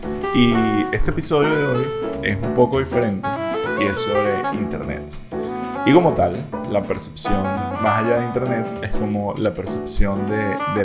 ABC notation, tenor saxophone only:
X:1
M:4/4
L:1/16
Q:"Swing" 1/4=199
K:D
V:1 name="Tenor saxophone"
z2 G4 F6 z4 | z2 B4 A6 z4 | z8 z2 C2 E2 A2 | (3B2 c2 B2 A2 G2 F2 C2 z4 |
z6 A,2 B,4 C2 A,2- | A,2 z12 z2 | B,2 C2 B,3/2 C/2 D2 D2 C2 B,2 G,2- | G,6 z8 z2 |
z6 B,2 C4 D2 B,2 |]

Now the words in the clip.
Y este episodio de hoy es un poco diferente y es sobre Internet. Y como tal, la percepción más allá de Internet es como la percepción de, de,